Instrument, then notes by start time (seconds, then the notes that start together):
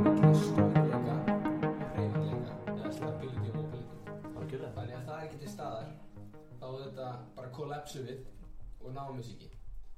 synth arpeggio sound
0.06 D#4
0.23 D#3
0.58 G#2
0.75 D#3
0.93 B2
1.28 G#3
1.45 D#4
1.63 D#3
1.97 G#2
2.15 D#3
2.32 B2
2.67 G#3
2.85 D#4
3.02 D#3
3.37 G#2
3.54 D#3
3.72 B2
4.07 G#3
4.24 D#4
4.42 D#3
4.76 G#2
4.94 D#3
5.11 B2
5.46 G#3
5.64 D#4
5.81 D#3
6.16 G#2
6.34 D#3
6.51 B2
6.86 G#3
7.03 D#4
7.21 D#3
7.56 G#2
7.73 C#3
7.91 G#3
8.25 G#2
8.43 D#3
8.60 B2